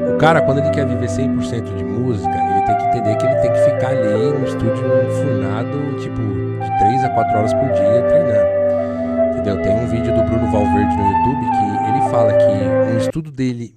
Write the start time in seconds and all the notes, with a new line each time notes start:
Already playing: G2 F3 B3 G4
0.06 B4
0.33 E5
2.24 A2 E3 C4 G4 G5
2.68 F5
3.06 E5
3.33 D5
3.77 C5
4.15 A4
4.42 C5
6.60 G2 F3 B3 G4 G5
7.04 F5
7.42 E5
7.69 D5
8.78 E2 E3 G#4 E5
10.42 G#5
10.96 A2 E3 C4 G4 A5
11.51 G5
12.06 D5
12.60 C5